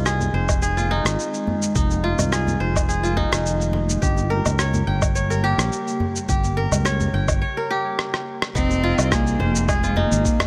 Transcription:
Already playing: fretless electric bass C2, ambient pad D#3 G#3 C4 F4, kora D#4 F4 G4
0.06 kora G#4, cross-stick, shaker
0.21 djembe bass, shaker
0.33 fretless electric bass F1, kora C5, djembe tone
0.49 kick, low woodblock, shaker
0.62 kora G#4, shaker
0.77 kora F4, djembe tone, shaker
0.91 kora D#4, djembe slap
1.05 fretless electric bass G#1, cross-stick, shaker
1.19 shaker
1.34 shaker
1.47 djembe tone, djembe bass
1.62 shaker
1.75 fretless electric bass F1, ambient pad A#3, kora D#4, kick, shaker
1.91 djembe tone, shaker
2.04 kora F4
2.19 fretless electric bass C2, djembe slap, djembe bass, low woodblock, shaker
2.32 kora G#4, cross-stick, shaker
2.47 djembe bass, shaker
2.60 fretless electric bass F1, kora C5
2.76 kick, low woodblock, shaker
2.89 kora G#4, shaker
3.03 kora F4, shaker
3.17 kora D#4, kick, djembe slap, djembe tone
3.32 fretless electric bass F1, cross-stick, djembe slap, shaker
3.46 shaker
3.61 shaker
3.73 djembe slap, djembe tone
3.89 shaker
4.02 fretless electric bass G1, ambient pad C#3 G3 A#3 G4, kora G4, kick, shaker
4.17 djembe tone, shaker
4.30 kora A#4
4.46 fretless electric bass C#2, djembe slap, djembe bass, low woodblock, shaker
4.59 kora C#5, cross-stick, shaker
4.74 djembe bass, shaker
4.87 fretless electric bass G1, kora G5, djembe tone
5.02 kick, low woodblock, shaker
5.15 kora C#5, shaker
5.30 kora A#4, djembe tone, shaker
5.44 kora G4, djembe slap
5.58 fretless electric bass A#1, cross-stick, shaker
5.73 shaker
5.88 shaker
6.00 djembe tone, djembe bass
6.16 shaker
6.29 fretless electric bass G1, kora G4, kick, shaker
6.44 djembe tone, shaker
6.57 kora A#4
6.72 fretless electric bass C#2, djembe slap, djembe bass, low woodblock, shaker
6.85 kora C#5, cross-stick, shaker
7.00 djembe slap, djembe bass, shaker
7.14 fretless electric bass G1, kora G5, djembe tone
7.28 kick, low woodblock, shaker
7.42 kora C#5
7.57 kora A#4
7.71 kora G4
7.99 cross-stick
8.14 cross-stick
8.42 cross-stick
8.55 fretless electric bass F1, ambient pad D#3 G#3 C4 F4, cello C4, kora D#4, kick, shaker
8.70 djembe tone, shaker
8.84 kora F4
8.98 fretless electric bass C2, djembe slap, low woodblock, shaker
9.11 cello A#3, kora G#4, kick, cross-stick, shaker
9.27 shaker
9.39 fretless electric bass F1, kora C5, djembe bass
9.55 shaker
9.67 cello G#3, kora G#4, kick, low woodblock, shaker
9.83 kora F4, djembe tone, shaker
9.96 cello A#3, kora D#4, djembe slap, djembe bass
10.12 fretless electric bass G#1, shaker
10.25 kick, shaker
10.40 cross-stick, djembe tone, djembe bass, low woodblock, shaker

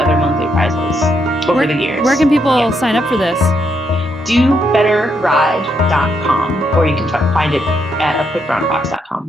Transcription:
Already playing: tanpura D#2 D#3
0.00 santur F4
0.05 tanpura A#2, santur D#4, tabla na, tabla ge
0.53 tabla tin, tabla ge
0.63 tanpura D#3
0.78 tabla na
0.90 tabla ke
1.01 santur D#5, tabla na, tabla ge
1.19 tanpura D#3
1.26 santur A#4
1.51 tabla tin
1.76 tanpura D#2
1.98 santur C#5, tabla te
2.10 tabla te
2.22 tabla ke
2.34 tanpura A#2, santur C5, tabla te
2.45 santur A#4, tabla te
2.58 tabla te
2.69 santur D#5, tabla ke
2.82 tabla te
2.92 tanpura D#3, tabla te
2.97 santur C5
3.05 tabla te
3.17 tabla ke
3.28 santur C#5, tabla te
3.41 santur D#5, tabla na, tabla ge
3.48 tanpura D#3
3.89 tabla tin, tabla ge
4.05 tanpura D#2
4.37 tabla na, tabla ge
4.51 santur F#4
4.61 tanpura A#2, santur G#4
4.69 santur G#4
4.75 santur G#4
4.83 santur G#4, tabla tin
4.88 santur G#4
4.95 santur G#4
5.01 santur G#4
5.08 santur G#4
5.19 tanpura D#3
5.25 santur D#5
5.32 santur C#5, tabla na
5.68 santur C5
5.73 tanpura D#3
5.79 santur A#4, tabla na, tabla ge
6.03 santur D#5, tabla ge
6.25 santur C5, tabla te
6.29 tanpura D#2
6.38 tabla te
6.50 tabla ke
6.61 santur C#5, tabla te
6.73 santur D#5, tabla na, tabla ge
6.87 tanpura A#2
7.21 tabla tin, tabla ge
7.43 tanpura D#3
7.67 santur D#5, tabla na, tabla ge
7.92 santur A#4
7.98 tanpura D#3
8.14 tabla tin
8.53 tanpura D#2
8.61 santur C#5, tabla te
8.72 tabla te
8.84 tabla ke

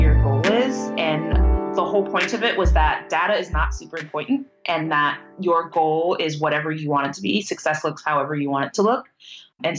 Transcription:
Already playing: analog synth bass A2, grand piano A3 C4 D4 G4 B4, analog synth pad C4 G4 D5 A5
0.00 kick
0.44 grand piano A3 C4 D4 G4 B4, clap
1.31 grand piano G3 D4 E4, kick
1.35 grand piano F#4 G4
1.43 grand piano A4
2.22 clap
2.65 kick
3.53 kick
3.98 clap
4.84 grand piano G3 D4 E4
4.88 grand piano F#4 G4
4.96 grand piano A4
5.75 clap

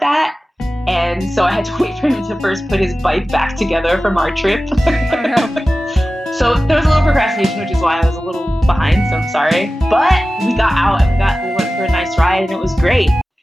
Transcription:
0.60 upright bass A1, clean electric guitar B3, closed hi-hat
0.90 closed hi-hat
1.20 clean electric guitar C#4, closed hi-hat
1.50 clean electric guitar E4, closed hi-hat
1.80 clean electric guitar F#4, closed hi-hat
2.10 clean electric guitar E4, closed hi-hat
2.40 clean electric guitar C#4, closed hi-hat
2.69 upright bass F1, clean electric guitar B3, closed hi-hat
2.99 closed hi-hat
3.29 clean electric guitar C4, closed hi-hat
3.58 clean electric guitar E4, closed hi-hat
3.89 clean electric guitar F4, closed hi-hat
4.18 clean electric guitar E4, closed hi-hat
4.47 clean electric guitar D4, closed hi-hat
4.77 upright bass A1, clean electric guitar B3, flute E5, kick, crash
5.07 closed hi-hat
5.37 clean electric guitar C#4, snare, closed hi-hat
5.66 clean electric guitar E4, flute D5, kick, closed hi-hat
5.95 clean electric guitar F#4, flute C#5, kick, closed hi-hat
6.26 clean electric guitar E4, closed hi-hat
6.40 upright bass A1
6.55 upright bass A1, clean electric guitar C#4, closed hi-hat
6.70 upright bass F#1
6.85 upright bass F1, clean electric guitar B3, flute F5, kick, closed hi-hat
7.15 closed hi-hat
7.44 clean electric guitar C4, snare, closed hi-hat
7.73 clean electric guitar E4, kick, snare, closed hi-hat
8.02 clean electric guitar F4, kick, closed hi-hat
8.33 clean electric guitar E4, closed hi-hat
8.47 upright bass F1
8.62 upright bass F1, clean electric guitar C4, kick, closed hi-hat
8.77 upright bass G1
8.91 upright bass A1, clean electric guitar B3, flute F#5, kick, closed hi-hat
9.22 closed hi-hat
9.51 clean electric guitar C#4, snare, closed hi-hat
9.80 clean electric guitar E4, flute G#5, kick, closed hi-hat
10.10 clean electric guitar F#4, flute A5, kick, closed hi-hat
10.40 clean electric guitar E4, snare, closed hi-hat
10.56 upright bass A1
10.70 upright bass A1, clean electric guitar C#4, closed hi-hat
10.86 upright bass A2
10.99 upright bass F1, clean electric guitar B3, flute F5, kick, closed hi-hat
11.28 closed hi-hat
11.59 clean electric guitar C4, snare, closed hi-hat
11.88 clean electric guitar E4, kick, closed hi-hat
12.18 clean electric guitar F4, kick, closed hi-hat
12.48 clean electric guitar E4, closed hi-hat
12.63 upright bass F1
12.77 upright bass F1, clean electric guitar C4, kick, closed hi-hat
12.93 upright bass F2
13.07 upright bass A1, clean electric guitar B3, flute G#5, kick, closed hi-hat

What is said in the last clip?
that. And so I had to wait for him to first put his bike back together from our trip. Oh, no. So there was a little procrastination, which is why I was a little behind. So I'm sorry. But we got out and we got we went for a nice ride and it was great.